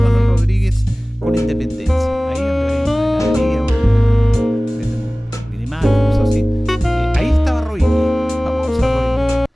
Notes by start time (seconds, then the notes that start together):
Already playing: G#1 A#3
0.37 closed hi-hat
0.71 open hi-hat
0.87 A#1, open hi-hat
1.21 A#3 D#4 G#4 C5
1.36 cross-stick, closed hi-hat
1.70 muted upright bass stroke, open hi-hat
1.86 D#2 C4, open hi-hat
2.35 C#4, closed hi-hat
2.69 open hi-hat
2.85 A#1 D#4, open hi-hat
3.19 A#3 D#4 G#4 C5, snare
3.34 C#2 C4, cross-stick, closed hi-hat
3.68 A#3, kick, ride
3.83 G#1
4.33 A#2 A#3 D#4 G#4 C5, closed hi-hat
4.67 open hi-hat
4.82 A#1, open hi-hat
5.32 cross-stick, closed hi-hat
5.66 open hi-hat
5.81 G#1 A3 C#4 D4 G4 B4, open hi-hat
6.17 A#3 D#4 G#4 C5
6.31 closed hi-hat
6.65 F#4, open hi-hat
6.81 A#1 F4, open hi-hat
7.14 D#4, kick, ride
7.30 D2
7.79 D#2 A#3 C4 D#4 G#4 C5, open hi-hat
8.29 closed hi-hat
8.63 open hi-hat
8.68 A#3
8.79 A#1 C4, open hi-hat
9.17 C#4
9.29 cross-stick, closed hi-hat